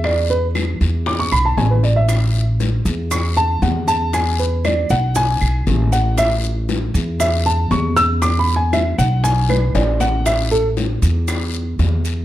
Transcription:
Already playing: upright bass E2
0.04 grand piano D5, high bongo, long guiro, claves
0.30 grand piano B4, high bongo
0.55 high bongo, short guiro, claves
0.80 upright bass E2, high bongo, short guiro
1.06 grand piano D6, high bongo, long guiro
1.19 grand piano C#6
1.32 upright bass B1, grand piano B5, high bongo, claves
1.45 grand piano A5
1.57 upright bass A1, grand piano G#5, high bongo, low bongo, short guiro
1.71 grand piano B4
1.83 grand piano D5, short guiro
1.96 grand piano E5
2.09 high bongo, long guiro, claves, maracas
2.34 high bongo, maracas
2.60 high bongo, short guiro, maracas
2.85 upright bass E2, high bongo, short guiro, maracas
3.11 grand piano C#6, high bongo, long guiro, claves, maracas
3.37 grand piano A5, high bongo, maracas
3.62 upright bass E2, grand piano F#5, high bongo, low bongo, short guiro, maracas
3.88 grand piano A5, short guiro, maracas
4.13 grand piano G#5, high bongo, long guiro, claves, maracas
4.39 grand piano B4, high bongo, maracas
4.65 grand piano D5, high bongo, short guiro, claves, maracas
4.90 upright bass B1, grand piano F#5, high bongo, short guiro, maracas
5.15 grand piano G#5, high bongo, long guiro, maracas
5.41 upright bass B1, high bongo, claves, maracas
5.67 upright bass A1, high bongo, low bongo, short guiro, maracas
5.92 grand piano F#5, short guiro, maracas
6.18 grand piano E5, high bongo, long guiro, claves, maracas
6.43 high bongo, maracas
6.69 high bongo, short guiro, maracas
6.94 upright bass E2, high bongo, short guiro, maracas
7.20 grand piano E5, high bongo, long guiro, claves, maracas
7.45 grand piano A5, high bongo, maracas
7.71 upright bass E2, grand piano C#6, high bongo, low bongo, short guiro, maracas
7.97 grand piano E6, short guiro, maracas
8.22 grand piano D6, high bongo, long guiro, claves, maracas
8.39 grand piano B5
8.48 high bongo, maracas
8.56 grand piano G#5
8.73 grand piano E5, high bongo, short guiro, claves, maracas
8.98 upright bass B1, grand piano F#5, high bongo, short guiro, maracas
9.24 grand piano G#5, high bongo, long guiro, maracas
9.49 grand piano B4, high bongo, claves, maracas
9.75 upright bass A1, grand piano D5, high bongo, short guiro, maracas
10.00 grand piano F#5, low bongo, short guiro, maracas
10.26 grand piano E5, high bongo, long guiro, claves, maracas
10.51 grand piano A4, high bongo, maracas
10.77 high bongo, short guiro, maracas
11.02 upright bass E2, high bongo, short guiro, maracas
11.28 high bongo, long guiro, claves, maracas
11.53 high bongo, maracas
11.79 upright bass E2, high bongo, low bongo, short guiro, maracas
12.05 short guiro, maracas

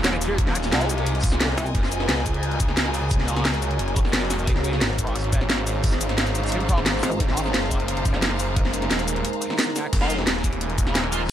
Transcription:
Already playing: detuned saw bass D#1, ambient pad F4 C5 F5, string section A#4 D#5
0.04 string section G#5, snare, closed hi-hat
0.13 snare
0.21 open hi-hat, cabasa
0.38 kick, closed hi-hat
0.47 snare
0.55 closed hi-hat, cabasa
0.64 snare, closed hi-hat
0.72 detuned saw bass C2, snare, closed hi-hat
0.81 cabasa
0.89 closed hi-hat, cabasa
0.98 closed hi-hat
1.06 detuned saw bass C2, closed hi-hat
1.15 closed hi-hat
1.23 kick, closed hi-hat, cabasa
1.32 snare
1.41 snare, closed hi-hat
1.58 wobble bass C2, snare, open hi-hat, cabasa
1.66 cabasa
1.75 detuned saw bass F#1, ambient pad F#4 A#4 C#5, kick, closed hi-hat
1.83 snare
1.92 closed hi-hat, cabasa
2.00 snare
2.09 detuned saw bass C#2, snare, closed hi-hat
2.26 kick, closed hi-hat, cabasa
2.34 closed hi-hat
2.43 closed hi-hat
2.51 closed hi-hat
2.60 kick, closed hi-hat, cabasa
2.69 snare
2.77 snare, closed hi-hat
2.86 snare
2.94 open hi-hat, cabasa
3.11 kick, closed hi-hat
3.20 snare
3.28 closed hi-hat, cabasa
3.37 snare, closed hi-hat
3.45 detuned saw bass C#2, snare, closed hi-hat
3.54 cabasa
3.62 closed hi-hat, cabasa
3.71 closed hi-hat
3.79 detuned saw bass F#1, closed hi-hat
3.88 closed hi-hat
3.96 kick, closed hi-hat, cabasa
4.05 snare
4.13 snare, closed hi-hat
4.26 detuned saw bass F1
4.30 snare, open hi-hat, cabasa
4.39 cabasa
4.47 detuned saw bass C#2, ambient pad C#4 G#4 D#5, string section C5, kick, closed hi-hat
4.56 snare
4.64 string section F5, closed hi-hat, cabasa
4.73 snare
4.81 detuned saw bass G#1, snare, closed hi-hat
4.98 kick, closed hi-hat, cabasa
5.07 closed hi-hat
5.16 closed hi-hat
5.24 closed hi-hat
5.33 string section A#5, kick, closed hi-hat, cabasa
5.41 snare
5.50 snare, closed hi-hat
5.58 snare
5.67 open hi-hat, cabasa
5.84 kick, closed hi-hat
5.92 snare
6.01 closed hi-hat, cabasa
6.09 snare, closed hi-hat
6.18 detuned saw bass G#1, snare, closed hi-hat
6.26 cabasa
6.35 closed hi-hat, cabasa
6.43 closed hi-hat
6.52 detuned saw bass G#1, closed hi-hat
6.60 closed hi-hat
6.69 kick, closed hi-hat, cabasa
6.78 snare
6.86 snare, closed hi-hat
7.03 wobble bass G#1, snare, open hi-hat, cabasa
7.12 cabasa
7.20 detuned saw bass G#1, ambient pad G#3 D#4 A#4, kick, closed hi-hat
7.29 snare
7.37 closed hi-hat, cabasa
7.46 snare
7.54 detuned saw bass F#1, snare, closed hi-hat
7.71 kick, closed hi-hat, cabasa
7.80 closed hi-hat
7.88 closed hi-hat
7.97 closed hi-hat
8.05 kick, closed hi-hat, cabasa
8.14 snare
8.22 snare, closed hi-hat
8.31 snare
8.39 open hi-hat, cabasa
8.56 kick, closed hi-hat
8.65 snare
8.74 closed hi-hat, cabasa
8.82 snare, closed hi-hat
8.91 detuned saw bass D#1, snare, closed hi-hat
8.99 closed hi-hat, cabasa
9.08 closed hi-hat, cabasa
9.16 closed hi-hat
9.25 closed hi-hat
9.33 closed hi-hat
9.42 closed hi-hat, cabasa
9.50 snare
9.59 snare, closed hi-hat
9.76 snare, open hi-hat, cabasa
9.93 detuned saw bass F1, ambient pad F4 C5 F5, string section A#4, kick, closed hi-hat, crash
10.01 distorted electric guitar F4 C5 F5, snare
10.05 string section G#5
10.10 closed hi-hat, cabasa
10.18 string section D#5, snare
10.27 detuned saw bass D#1, snare, closed hi-hat
10.44 kick, closed hi-hat, cabasa
10.53 closed hi-hat
10.61 closed hi-hat
10.70 closed hi-hat
10.78 kick, closed hi-hat, cabasa
10.87 snare
10.95 snare, closed hi-hat
11.04 snare
11.12 distorted electric guitar F4 C5 F5, open hi-hat, cabasa

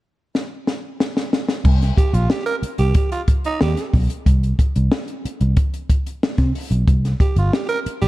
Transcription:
0.35 snare
0.67 snare
1.00 snare
1.17 snare
1.33 snare
1.48 snare
1.65 picked electric bass C2, kick, crash
1.82 snare, closed hi-hat
1.97 tenor saxophone G4, kick, closed hi-hat
2.13 picked electric bass A#1, tenor saxophone F4, closed hi-hat
2.30 tenor saxophone G4, snare
2.46 tenor saxophone A#4, closed hi-hat
2.62 muted picked electric bass stroke, closed hi-hat
2.78 picked electric bass C2, tenor saxophone G4, closed hi-hat
2.94 tenor saxophone G4, kick, closed hi-hat
3.12 tenor saxophone F4, closed hi-hat
3.28 kick, closed hi-hat
3.44 tenor saxophone D#4, closed hi-hat
3.61 picked electric bass D#2, tenor saxophone G4, snare
3.77 snare, closed hi-hat
3.94 picked electric bass B1, kick, open hi-hat
4.10 closed hi-hat
4.26 picked electric bass C2, kick, closed hi-hat
4.43 closed hi-hat
4.59 kick, closed hi-hat
4.76 picked electric bass C2, closed hi-hat
4.92 snare
5.08 closed hi-hat
5.25 muted picked electric bass stroke, closed hi-hat
5.41 picked electric bass C2, closed hi-hat
5.57 kick, closed hi-hat
5.74 closed hi-hat
5.90 kick, closed hi-hat
6.07 closed hi-hat
6.23 snare
6.38 picked electric bass C3, kick, snare, closed hi-hat
6.55 open hi-hat
6.71 picked electric bass B1, closed hi-hat
6.87 picked electric bass C2, kick, closed hi-hat
7.05 snare, closed hi-hat
7.20 tenor saxophone G4, kick, closed hi-hat
7.36 picked electric bass G1, tenor saxophone F4, closed hi-hat
7.53 tenor saxophone G4, snare
7.69 tenor saxophone A#4, closed hi-hat
7.86 muted picked electric bass stroke, closed hi-hat
8.01 picked electric bass A#1, tenor saxophone G4, closed hi-hat

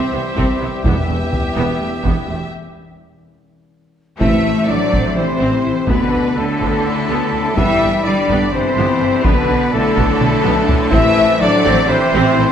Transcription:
Already playing: trombone section E3 G3, viola section C4, french horn section C4 E4, woodwind section C4 E4 G4 E5, violin section G4 E5, trumpet C5
0.12 double bass section C2, cello section C3, viola section B3
0.36 double bass section C2, cello section C3, viola section C4, taiko
0.60 double bass section C2, cello section C3, viola section B3
0.84 double bass section E1, timpani E2, cello section E2, trombone section E3, french horn section B3 E4, woodwind section B3, viola section B3, trumpet G4, violin section E5, taiko
1.09 double bass section E1, cello section E2, viola section A3
1.33 taiko low
1.56 double bass section E1, cello section E2, viola section B3
1.80 double bass section E1, cello section E2, viola section A3
2.03 double bass section E1, cello section E2, viola section B3, taiko
2.28 double bass section E1, cello section E2, viola section A3
4.19 double bass section A1, timpani A2, trombone section E3, cello section A3, viola section C4 C5, woodwind section C4 E4 A4 E5, french horn section E4, flute E5, trumpet E5, violin section E5, taiko
4.43 double bass section A1, viola section E4
4.68 double bass section A1, trombone section D3, cello section F#3, french horn section D4, viola section A4, violin section D5, trumpet D5, flute D5
4.92 double bass section A1, viola section C4, taiko
5.15 double bass section A1, trombone section C3, cello section E3, french horn section C4, viola section E4, violin section C5, trumpet C5, flute C5
5.39 double bass section A1, viola section C4
5.65 double bass section A1, viola section E4
5.87 double bass section D2, trombone section B2, cello section D3, french horn section B3, viola section B3 A4, woodwind section D4 F#4 D5 B5, violin section B4, trumpet B4, flute B4, taiko
6.12 double bass section D2, viola section D4
6.35 double bass section D2, trombone section A2, cello section D3, french horn section A3, viola section F#4, flute A4, trumpet A4, violin section A4
6.61 double bass section D2, viola section B3, taiko
6.86 double bass section D2, viola section D4
7.09 double bass section D2, viola section B3
7.32 double bass section D2, viola section D4
7.55 double bass section G1, trombone section E3, cello section G3, viola section B3, french horn section E4, woodwind section G4, flute E5, violin section E5, trumpet E5, taiko
7.82 double bass section G1, viola section D4
8.04 double bass section G1, trombone section D3, cello section G3, french horn section D4, viola section G4, trumpet D5, violin section D5, flute D5
8.29 double bass section G1, viola section B3, taiko
8.52 double bass section G1, trombone section C3, cello section E3, french horn section C4, viola section D4, trumpet C5, flute C5, violin section C5
8.76 double bass section G1, viola section B3
9.00 double bass section G1, viola section D4
9.24 double bass section B1, trombone section B2, cello section D3, viola section B3 D5, french horn section B3, woodwind section F#4, trumpet B4, flute B4, violin section B4, taiko
9.49 double bass section B1, viola section D4
9.72 double bass section B1, trombone section A2, cello section D3, french horn section A3, viola section F#4, trumpet A4, violin section A4, flute A4
9.97 double bass section B1, viola section B3, taiko
10.21 double bass section B1, viola section D4, taiko mid
10.43 double bass section B1, viola section B3, taiko high
10.68 double bass section B1, viola section D4, taiko low
10.91 double bass section A1, timpani A2, trombone section E3, cello section A3, viola section C4 C5, woodwind section C4 A4 C5 E5, french horn section E4, trumpet E5, flute E5, violin section E5, taiko
11.17 double bass section A1, viola section E4
11.39 double bass section A1, trombone section D3, cello section F#3, french horn section D4, viola section A4, trumpet D5, flute D5, violin section D5
11.65 double bass section A1, viola section C4, taiko
11.87 double bass section A1, trombone section C3, cello section E3, french horn section C4, viola section E4, trumpet C5, violin section C5, flute C5
12.14 double bass section A1, viola section C4
12.38 double bass section A1, viola section E4

